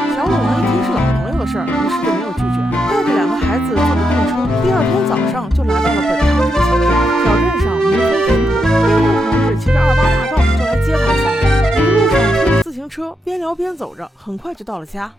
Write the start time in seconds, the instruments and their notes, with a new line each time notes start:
Already playing: hollow-body jazz guitar D4 E4, accordion D4, clarinet D4
0.09 accordion C4
0.26 upright bass A1, clarinet B3, accordion C4 E4
0.43 accordion D4
0.61 accordion G3 C4, hollow-body jazz guitar G3 A3 C4 E4
0.97 upright bass C2, hollow-body jazz guitar G3 A3 C4 E4, clarinet A3
1.16 upright bass D2
1.32 upright bass D2, clarinet C4
1.68 hollow-body jazz guitar F3 A3 C4 D4, accordion D4
1.86 accordion F4
2.02 hollow-body jazz guitar F3 A3 C4 D4, accordion E4
2.20 accordion D4
2.37 upright bass B1, clarinet B3
2.72 hollow-body jazz guitar F3 A3 B3 D4, clarinet D4, accordion F4
2.87 accordion A4
3.05 hollow-body jazz guitar F3 A3 D4, accordion G4
3.09 hollow-body jazz guitar B3
3.24 accordion F4
3.40 upright bass E2, hollow-body jazz guitar E3 A3 C4 E4, clarinet C4
3.75 upright bass E2, hollow-body jazz guitar E3 G#3 B3 D4, accordion G#3 D4, clarinet B3
3.96 accordion E4
4.10 hollow-body jazz guitar E3 G#3 B3 D4, accordion D4
4.33 accordion B3
4.45 upright bass A1, accordion C3 A3, clarinet C4
4.80 hollow-body jazz guitar E3 G3 A3 C4, clarinet B3
4.98 clarinet A3
5.15 hollow-body jazz guitar E3 G3 A3 C4, clarinet G3
5.51 upright bass D2, clarinet D4
5.68 accordion A4
5.84 hollow-body jazz guitar F3 A3 C4 D4, accordion F5
6.02 accordion E5
6.18 upright bass D2, hollow-body jazz guitar F3 A3 C4, accordion D5
6.23 hollow-body jazz guitar D4
6.37 accordion C5
6.54 upright bass A#1, clarinet F4, accordion F4 D5
6.72 accordion C5
6.79 accordion C5 D5
6.88 hollow-body jazz guitar F3 A#3 C4 D4, accordion D4 A#4
7.25 upright bass A#1, hollow-body jazz guitar F3 A#3 C4 D4
7.59 upright bass E2, clarinet G4
7.79 accordion G4
7.92 hollow-body jazz guitar E3 G3 A#3 E4
7.97 accordion E5
8.12 accordion D5
8.27 upright bass A#1, hollow-body jazz guitar E3 G3 A#3 E4, accordion C5
8.48 accordion A#4
8.62 upright bass A1, accordion E4 C#5, clarinet E4
8.83 accordion A#4
8.97 hollow-body jazz guitar E3 A3 C#4 E4, accordion C#4 A4
9.32 upright bass A1, hollow-body jazz guitar E3 A3 C#4 E4
9.66 upright bass F1, clarinet C5
9.87 accordion C5
10.02 hollow-body jazz guitar G3 A3 C4 F4, accordion A5
10.22 accordion G5
10.37 upright bass D2, hollow-body jazz guitar G3 A3 C4 F4, accordion F5
10.59 accordion E5
10.72 upright bass G1, clarinet A#4
10.94 accordion D5
11.07 hollow-body jazz guitar G3 C4 D4 G4, accordion A#5
11.26 accordion A5
11.42 upright bass G1, hollow-body jazz guitar G3 C4 D4 G4, accordion G5
11.63 accordion E5 F5
11.71 accordion F5
11.75 upright bass A1, hollow-body jazz guitar E3 A3 D4 E4, clarinet A4
11.96 accordion A4
12.10 upright bass A1, hollow-body jazz guitar E3 A3 C#4 E4, clarinet G4, accordion C#5
12.14 accordion F5
12.33 accordion E5
12.45 upright bass A1, hollow-body jazz guitar E3 A3 C#4 E4
12.50 accordion C#5